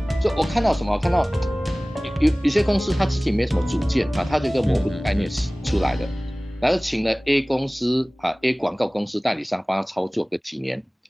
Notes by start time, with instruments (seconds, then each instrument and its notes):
Already playing: fretless electric bass A1, upright piano F3 A3 B3 D5
0.09 upright piano E4 E5, kick, closed hi-hat
0.29 upright piano D4 D5, closed hi-hat
0.41 fretless electric bass G1, snare, closed hi-hat
0.73 closed hi-hat
1.03 fretless electric bass F#1, upright piano A#3 A#4, kick, closed hi-hat
1.24 closed hi-hat
1.33 upright piano F3 G#3 A#3 C4 C5, kick, closed hi-hat
1.66 fretless electric bass A#1, snare, closed hi-hat
1.95 upright piano C#4 C#5, closed hi-hat
2.16 kick
2.27 fretless electric bass C#2, closed hi-hat
2.48 snare
2.57 upright piano C4 C5, kick, closed hi-hat
2.78 upright piano G#3 G#4, closed hi-hat
2.90 fretless electric bass C2, snare, closed hi-hat
3.21 closed hi-hat
3.50 fretless electric bass B1, upright piano D3 E3 A3 B3 C#4 B4, kick, closed hi-hat
3.72 closed hi-hat
3.82 upright piano C#4 C#5, kick, closed hi-hat
4.01 upright piano D4 D5
4.13 fretless electric bass D2, snare, closed hi-hat
4.43 upright piano E4 E5, open hi-hat
4.63 kick, closed hi-hat
4.75 fretless electric bass A#1, upright piano D3 G#3 C4 D4 D5, closed hi-hat
5.06 kick, closed hi-hat
5.26 closed hi-hat
5.37 fretless electric bass A#1, snare, closed hi-hat
5.63 upright piano C4 D4, crash
5.67 fretless electric bass A1, upright piano G4 B4, kick